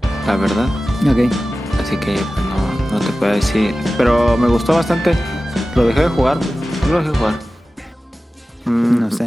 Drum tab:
CC |----------------|----------------|----------------|----------------|
HH |o---o---o---o---|o---o---o---o---|o---o---o---o---|o---o---o---o---|
SD |----o-------o---|----o-------o--o|----o-------o---|----o-------o-oo|
BD |o-----o-o-o-----|o-----o-o-o-----|o-----o-o-o-----|o-----o-o-o-----|

CC |---x------------|
HH |----------------|
SD |o---------------|
BD |o--o------------|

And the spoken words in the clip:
la verdad. Ok. Así que pues no, no te puedo decir. Pero me gustó bastante. Lo dejé de jugar. ¿Por qué lo dejé de jugar? Mm, No sé.